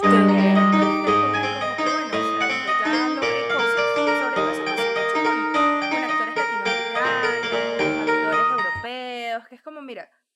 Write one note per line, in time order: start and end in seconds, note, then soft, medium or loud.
0.03 0.37 G2 medium
0.03 0.31 D#5 medium
0.29 0.56 A#5 medium
0.38 0.75 G3 soft
0.56 0.83 D#5 medium
0.73 0.98 D#4 medium
0.82 1.08 G4 medium
1.07 1.41 G#2 medium
1.07 1.35 D#5 medium
1.34 1.61 G#5 medium
1.43 1.79 C4 soft
1.61 1.88 D#5 medium
1.78 2.03 D#4 soft
1.86 2.12 C5 soft
2.13 2.47 A2 medium
2.13 2.40 D#5 soft
2.41 2.68 F#5 medium
2.50 2.86 C4 soft
2.68 2.95 D#5 medium
2.85 3.11 D#4 soft
2.93 3.20 C5 soft
3.22 3.57 A#2 medium
3.22 3.50 D5 medium
3.50 3.79 F5 medium
3.59 3.98 A#3 soft
3.77 4.07 D5 medium
3.96 4.24 D4 soft
4.07 4.35 A#4 soft
4.36 4.74 D#2 medium
4.36 4.67 D#5 soft
4.67 4.96 G5 medium
4.78 5.17 A#3 soft
4.96 5.26 D#5 soft
5.15 5.55 D#4 soft
5.25 5.54 A#4 soft
5.54 5.91 D4 soft
5.54 5.83 D#5 soft
5.82 6.11 G5 soft
5.91 6.31 D#4 soft
6.09 6.39 D#5 soft
6.37 6.67 A#4 soft
6.65 7.06 A#3 soft
6.65 6.96 G5 soft
6.95 7.25 D#5 soft
7.05 7.45 A#2 soft
7.23 7.53 A#4 medium
7.43 7.79 A#3 soft
7.52 7.79 A#2 soft
7.79 8.31 D#2 medium
7.79 8.07 G5 soft
8.07 8.34 A#4 soft
8.33 8.60 D#5 soft
8.58 8.86 A#5 medium